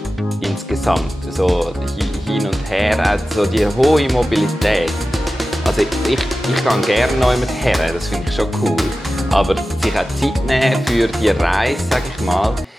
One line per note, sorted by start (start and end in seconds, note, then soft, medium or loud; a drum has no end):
0.00 0.68 D#3 medium
0.00 2.75 G#3 medium
0.00 0.68 C4 medium
0.00 riser medium
0.05 0.15 G#1 loud
0.05 closed hi-hat medium
0.18 0.39 G#2 loud
0.18 0.31 G#3 loud
0.18 0.31 C4 loud
0.18 0.31 D#4 loud
0.18 0.31 G#4 loud
0.31 closed hi-hat medium
0.44 0.54 G#2 loud
0.44 0.57 G#3 medium
0.44 0.57 C4 medium
0.44 0.57 D#4 medium
0.44 0.58 G4 medium
0.44 snare medium
0.57 closed hi-hat medium
0.70 0.81 C#2 loud
0.70 2.77 C#3 medium
0.70 1.12 G#3 medium
0.70 1.12 C#4 medium
0.70 5.10 F4 medium
0.70 1.12 F4 medium
0.70 1.12 G#4 loud
0.83 0.94 C2 medium
0.83 closed hi-hat medium
0.96 1.27 C#2 loud
0.96 kick loud
0.96 snare medium
0.96 shaker medium
1.10 closed hi-hat medium
1.10 shaker medium
1.22 1.36 G#3 medium
1.22 1.36 C#4 medium
1.22 1.36 F4 medium
1.22 1.36 G#4 medium
1.22 shaker medium
1.35 1.56 D#2 medium
1.35 closed hi-hat medium
1.35 shaker medium
1.48 1.62 G#3 medium
1.48 1.62 C#4 medium
1.48 1.62 F4 medium
1.48 1.62 G#4 loud
1.48 kick loud
1.48 snare medium
1.48 shaker medium
1.62 closed hi-hat medium
1.62 shaker medium
1.74 1.95 C#2 loud
1.74 1.88 G#3 loud
1.74 1.88 C#4 loud
1.74 1.88 F4 loud
1.74 1.88 G#4 loud
1.74 shaker medium
1.88 closed hi-hat medium
1.88 shaker medium
2.00 2.14 G#3 medium
2.00 2.14 C#4 medium
2.00 2.14 F4 medium
2.00 2.14 G#4 medium
2.00 kick loud
2.00 snare medium
2.00 shaker medium
2.14 2.24 C#2 loud
2.14 closed hi-hat medium
2.14 shaker medium
2.27 2.47 C#3 loud
2.27 2.40 G#3 loud
2.27 2.40 C#4 loud
2.27 2.40 F4 loud
2.27 2.40 G#4 loud
2.27 shaker medium
2.40 closed hi-hat medium
2.40 shaker medium
2.53 2.63 C#3 loud
2.53 2.66 G#3 medium
2.53 2.66 C#4 medium
2.53 2.66 F4 medium
2.53 2.66 G#4 loud
2.53 kick loud
2.53 snare medium
2.53 shaker medium
2.66 closed hi-hat medium
2.66 shaker medium
2.79 2.89 D#2 loud
2.79 5.11 D#3 medium
2.79 3.21 A#3 medium
2.79 7.18 A#3 medium
2.79 3.21 D#4 medium
2.79 3.21 F4 medium
2.79 3.21 A#4 loud
2.79 shaker medium
2.92 3.02 D2 loud
2.92 closed hi-hat medium
2.92 shaker medium
3.05 3.36 D#2 loud
3.05 3.14 C4 medium
3.05 kick loud
3.05 snare medium
3.05 shaker medium
3.18 closed hi-hat medium
3.18 shaker medium
3.31 3.44 A#3 medium
3.31 3.40 A#3 medium
3.31 3.44 D#4 medium
3.31 3.44 F4 medium
3.31 3.44 A#4 medium
3.31 snare medium
3.31 open hi-hat medium
3.31 shaker medium
3.44 3.65 F2 medium
3.44 muted clean electric guitar stroke soft
3.44 closed hi-hat medium
3.44 shaker medium
3.57 3.70 A#3 medium
3.57 3.70 D#4 medium
3.57 3.71 F4 medium
3.57 3.71 A#4 loud
3.57 muted clean electric guitar stroke soft
3.57 kick loud
3.57 snare medium
3.57 tambourine medium
3.57 shaker medium
3.70 closed hi-hat medium
3.70 shaker medium
3.83 4.04 D#2 loud
3.83 3.96 A#3 loud
3.83 3.92 A#3 medium
3.83 3.97 D#4 loud
3.83 3.97 F4 loud
3.83 3.97 A#4 loud
3.83 snare medium
3.83 open hi-hat medium
3.83 shaker medium
3.96 4.05 C4 medium
3.96 closed hi-hat medium
3.96 shaker medium
4.09 4.23 A#3 medium
4.09 4.23 D#4 medium
4.09 4.23 F4 medium
4.09 4.23 A#4 medium
4.09 muted clean electric guitar stroke soft
4.09 kick loud
4.09 snare medium
4.09 shaker medium
4.22 4.33 D#2 medium
4.22 4.31 C4 medium
4.22 closed hi-hat medium
4.22 shaker medium
4.35 4.56 D#3 loud
4.35 4.49 A#3 loud
4.35 4.49 D#4 loud
4.35 4.44 D#4 medium
4.35 4.49 F4 loud
4.35 4.49 A#4 loud
4.35 snare medium
4.35 open hi-hat medium
4.35 shaker medium
4.49 closed hi-hat medium
4.49 shaker medium
4.61 4.72 D#3 loud
4.61 4.75 A#3 medium
4.61 4.75 D#4 medium
4.61 4.75 F4 medium
4.61 4.75 A#4 loud
4.61 kick loud
4.61 snare medium
4.61 tambourine loud
4.61 shaker medium
4.75 4.83 C4 medium
4.75 closed hi-hat medium
4.75 shaker medium
4.88 4.98 D#2 loud
4.88 5.01 A#3 medium
4.88 5.01 D#4 medium
4.88 5.01 F4 medium
4.88 5.01 A#4 loud
4.88 muted clean electric guitar stroke soft
4.88 snare loud
4.88 open hi-hat medium
4.88 shaker medium
5.01 5.11 B1 medium
5.01 5.09 A#3 medium
5.01 closed hi-hat medium
5.01 shaker medium
5.14 5.45 C2 loud
5.14 7.20 C3 medium
5.14 5.27 C4 loud
5.14 5.22 C4 loud
5.14 5.27 D#4 loud
5.14 7.20 D#4 medium
5.14 5.27 G4 loud
5.14 5.27 A#4 loud
5.14 kick loud
5.14 snare loud
5.14 shaker medium
5.27 muted clean electric guitar stroke soft
5.27 snare loud
5.27 closed hi-hat medium
5.27 shaker medium
5.40 5.48 A#3 medium
5.40 5.53 C4 medium
5.40 5.53 D#4 medium
5.40 5.53 G4 medium
5.40 5.53 A#4 loud
5.40 snare loud
5.40 open hi-hat medium
5.40 shaker medium
5.53 5.73 D#2 medium
5.53 snare loud
5.53 closed hi-hat medium
5.53 shaker medium
5.66 5.79 C4 medium
5.66 5.79 D#4 medium
5.66 5.79 G4 medium
5.66 5.79 A#4 loud
5.66 kick loud
5.66 snare loud
5.66 tambourine medium
5.66 shaker medium
5.79 5.87 C4 medium
5.79 snare loud
5.79 closed hi-hat medium
5.79 shaker medium
5.92 6.13 C2 medium
5.92 6.05 C4 loud
5.92 6.05 D#4 loud
5.92 6.05 G4 loud
5.92 6.05 A#4 loud
5.92 muted clean electric guitar stroke soft
5.92 snare loud
5.92 open hi-hat medium
5.92 shaker medium
6.05 6.14 D#4 medium
6.05 snare loud
6.05 closed hi-hat medium
6.05 shaker medium
6.18 6.31 C4 medium
6.18 6.31 D#4 medium
6.18 6.27 D#4 medium
6.18 6.31 G4 medium
6.18 6.32 A#4 medium
6.18 kick loud
6.18 snare loud
6.18 shaker medium
6.31 6.41 C2 loud
6.31 muted clean electric guitar stroke soft
6.31 snare loud
6.31 closed hi-hat medium
6.31 shaker medium
6.44 6.65 C3 loud
6.44 6.57 C4 loud
6.44 6.57 D#4 loud
6.44 6.58 G4 loud
6.44 6.58 A#4 loud
6.44 snare loud
6.44 open hi-hat medium
6.44 shaker medium
6.57 6.66 C4 medium
6.57 snare loud
6.57 closed hi-hat medium
6.57 shaker medium
6.70 6.81 C3 loud
6.70 6.79 A#3 medium
6.70 6.83 C4 medium
6.70 6.84 D#4 medium
6.70 6.84 G4 medium
6.70 6.84 A#4 loud
6.70 snare loud
6.70 tambourine medium
6.70 shaker medium
6.83 snare loud
6.83 closed hi-hat medium
6.83 shaker medium
6.96 7.07 C2 loud
6.96 7.10 C4 medium
6.96 7.10 D#4 medium
6.96 7.10 G4 medium
6.96 7.10 A#4 loud
6.96 open hi-hat medium
6.96 shaker medium
7.09 7.20 G1 medium
7.09 7.18 C4 medium
7.09 closed hi-hat medium
7.09 shaker medium
7.22 7.53 G#1 loud
7.22 7.36 D#3 loud
7.22 9.03 D#3 medium
7.22 7.36 G#3 medium
7.22 11.10 G#3 medium
7.22 7.31 G#3 loud
7.22 9.03 C4 loud
7.22 7.36 C4 medium
7.22 7.36 D#4 medium
7.22 7.45 F4 medium
7.22 7.36 G#4 loud
7.22 7.44 F5 loud
7.22 kick loud
7.22 crash loud
7.22 shaker medium
7.36 muted clean electric guitar stroke soft
7.36 closed hi-hat medium
7.36 shaker medium
7.48 7.62 D#3 medium
7.48 7.62 G#3 medium
7.48 7.62 C4 medium
7.48 7.57 C4 medium
7.48 7.62 D#4 medium
7.48 7.71 D#4 medium
7.48 7.62 G#4 medium
7.48 7.71 D#5 medium
7.48 open hi-hat medium
7.48 shaker medium
7.62 7.82 A#1 medium
7.62 closed hi-hat medium
7.62 shaker medium
7.74 7.88 D#3 medium
7.74 7.88 G#3 medium
7.74 7.83 A#3 medium
7.74 7.88 C4 medium
7.74 7.88 D#4 medium
7.74 7.86 G#4 medium
7.74 7.88 A#4 medium
7.74 7.86 G#5 medium
7.74 kick loud
7.74 snare loud
7.74 clap loud
7.74 tambourine medium
7.74 shaker medium
7.88 muted clean electric guitar stroke soft
7.88 closed hi-hat medium
7.88 shaker medium
8.00 8.21 G#1 loud
8.00 8.14 D#3 medium
8.00 8.14 G#3 medium
8.00 8.14 C4 medium
8.00 8.14 D#4 medium
8.00 8.14 G#4 medium
8.00 open hi-hat medium
8.00 shaker medium
8.14 8.22 G#3 medium
8.14 8.25 F4 medium
8.14 8.25 F5 medium
8.14 closed hi-hat medium
8.14 shaker medium
8.27 8.40 D#3 loud
8.27 8.40 G#3 medium
8.27 8.35 G#3 medium
8.27 8.40 C4 medium
8.27 8.40 D#4 medium
8.27 8.40 G#4 loud
8.27 kick loud
8.27 shaker medium
8.40 8.50 G#1 loud
8.40 8.51 D#4 medium
8.40 8.51 D#5 medium
8.40 muted clean electric guitar stroke soft
8.40 closed hi-hat medium
8.40 shaker medium
8.53 8.73 G#2 loud
8.53 8.66 D#3 medium
8.53 8.66 G#3 medium
8.53 8.66 C4 medium
8.53 8.66 D#4 medium
8.53 8.66 F4 medium
8.53 open hi-hat medium
8.53 shaker medium
8.66 8.74 C4 medium
8.66 8.88 G#4 medium
8.66 8.88 G#5 medium
8.66 closed hi-hat medium
8.66 shaker medium
8.79 8.89 G#2 loud
8.79 8.92 D#3 medium
8.79 8.92 G#3 medium
8.79 8.92 C4 medium
8.79 8.92 D#4 medium
8.79 8.92 G#4 medium
8.79 kick loud
8.79 snare loud
8.79 clap loud
8.79 tambourine loud
8.79 shaker medium
8.92 9.01 A#3 medium
8.92 closed hi-hat medium
8.92 shaker medium
9.05 9.15 C#2 loud
9.05 11.12 C#3 medium
9.05 9.47 F3 loud
9.05 9.47 G#3 medium
9.05 9.47 C#4 medium
9.05 12.64 F4 medium
9.05 9.47 F4 loud
9.05 9.47 G#4 loud
9.05 muted clean electric guitar stroke soft
9.05 clap medium
9.05 open hi-hat medium
9.05 shaker medium
9.18 9.28 C2 loud
9.18 9.27 C4 medium
9.18 closed hi-hat medium
9.18 shaker medium
9.31 9.62 C#2 loud
9.31 9.40 C#4 medium
9.31 9.54 G#4 medium
9.31 9.53 G#5 loud
9.31 kick loud
9.31 shaker medium
9.44 muted clean electric guitar stroke soft
9.44 closed hi-hat medium
9.44 shaker medium
9.57 9.70 F3 medium
9.57 9.70 G#3 medium
9.57 9.71 C#4 medium
9.57 9.66 F4 medium
9.57 9.71 F4 medium
9.57 9.80 F4 medium
9.57 9.71 G#4 medium
9.57 9.79 F5 medium
9.57 open hi-hat medium
9.57 shaker medium
9.70 9.91 D#2 loud
9.70 closed hi-hat medium
9.70 shaker medium
9.83 9.96 F3 medium
9.83 9.96 G#3 medium
9.83 9.97 C#4 medium
9.83 9.92 D#4 medium
9.83 9.97 F4 medium
9.83 9.97 A#4 medium
9.83 9.95 A#4 medium
9.83 9.94 A#5 medium
9.83 kick loud
9.83 snare loud
9.83 clap loud
9.83 tambourine medium
9.83 shaker medium
9.96 muted clean electric guitar stroke soft
9.96 closed hi-hat medium
9.96 shaker medium
10.09 10.30 C#2 loud
10.09 10.23 F3 medium
10.09 10.23 G#3 medium
10.09 10.23 C#4 medium
10.09 10.23 F4 medium
10.09 10.23 G4 medium
10.09 open hi-hat medium
10.09 shaker medium
10.22 10.31 C#4 medium
10.22 10.34 G#4 medium
10.22 10.33 G#5 medium
10.22 closed hi-hat medium
10.22 shaker medium
10.35 10.49 F3 loud
10.35 10.49 G#3 medium
10.35 10.44 C#4 medium
10.35 10.49 C#4 medium
10.35 10.49 F4 medium
10.35 10.49 A#4 loud
10.35 kick loud
10.35 shaker medium
10.48 10.59 C#2 loud
10.48 10.60 F4 medium
10.48 10.60 F5 medium
10.48 muted clean electric guitar stroke soft
10.48 closed hi-hat medium
10.48 shaker medium
10.61 10.82 C#3 loud
10.61 10.75 F3 medium
10.61 10.75 G#3 medium
10.61 10.75 C#4 medium
10.61 10.75 F4 medium
10.61 10.75 G#4 medium
10.61 open hi-hat medium
10.61 shaker medium
10.75 10.86 D#4 medium
10.75 10.83 F4 medium
10.75 10.86 D#5 medium
10.75 closed hi-hat medium
10.75 shaker medium
10.87 10.98 C#3 loud
10.87 11.01 F3 medium
10.87 11.01 G#3 medium
10.87 11.01 C#4 medium
10.87 11.01 F4 medium
10.87 11.01 G#4 medium
10.87 kick loud
10.87 snare loud
10.87 clap loud
10.87 tambourine loud
10.87 shaker medium
11.01 11.09 D#4 medium
11.01 closed hi-hat medium
11.01 shaker medium
11.13 11.24 D#2 loud
11.13 12.64 D#3 medium
11.13 11.55 F3 medium
11.13 11.55 A#3 medium
11.13 12.64 A#3 medium
11.13 11.55 D#4 medium
11.13 11.56 F4 medium
11.13 11.25 F4 medium
11.13 11.56 A#4 loud
11.13 11.25 F5 medium
11.13 muted clean electric guitar stroke soft
11.13 clap medium
11.13 open hi-hat medium
11.13 shaker medium
11.27 11.37 D2 loud
11.27 11.35 F4 medium
11.27 closed hi-hat medium
11.27 shaker medium
11.40 11.71 D#2 loud
11.40 11.48 D#4 loud
11.40 11.62 F4 medium
11.40 11.62 F5 loud
11.40 kick loud
11.40 shaker medium
11.53 muted clean electric guitar stroke soft
11.53 closed hi-hat medium
11.53 shaker medium
11.66 11.79 F3 medium
11.66 11.79 A#3 medium
11.66 11.74 C4 medium
11.66 11.79 D#4 medium
11.66 11.88 D#4 medium
11.66 11.79 F4 medium
11.66 11.79 A#4 medium
11.66 11.88 D#5 medium
11.66 open hi-hat medium
11.66 shaker medium
11.79 12.00 F2 loud
11.79 closed hi-hat medium
11.79 shaker medium
11.92 12.05 F3 medium
11.92 12.05 A#3 medium
11.92 12.01 A#3 medium
11.92 12.05 D#4 medium
11.92 12.05 F4 medium
11.92 12.04 G#4 medium
11.92 12.05 A#4 medium
11.92 12.03 G#5 medium
11.92 kick loud
11.92 snare loud
11.92 clap loud
11.92 tambourine medium
11.92 shaker medium
12.05 muted clean electric guitar stroke medium
12.05 closed hi-hat medium
12.05 shaker medium
12.18 12.39 D#2 loud
12.18 12.31 F3 medium
12.18 12.31 A#3 medium
12.18 12.31 D#4 medium
12.18 12.31 F4 medium
12.18 12.32 A#4 medium
12.18 open hi-hat medium
12.18 shaker medium
12.31 12.40 G#3 medium
12.31 12.43 F4 medium
12.31 12.42 F5 medium
12.31 closed hi-hat medium
12.31 shaker medium
12.44 12.57 F3 loud
12.44 12.53 G#3 medium
12.44 12.57 A#3 medium
12.44 12.57 D#4 medium
12.44 12.58 F4 medium
12.44 12.58 A#4 loud
12.44 kick loud
12.44 shaker medium
12.57 12.64 D#2 loud
12.57 12.64 D#4 medium
12.57 12.64 D#5 medium
12.57 muted clean electric guitar stroke soft
12.57 closed hi-hat medium
12.57 shaker medium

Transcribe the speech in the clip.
insgesamt, so hin und her, so die hohe Mobilität. Also ich, ich gehe gerne neu mit her, das finde ich schon cool. Aber sich auch Zeit nehmen für die Reise, sage ich mal.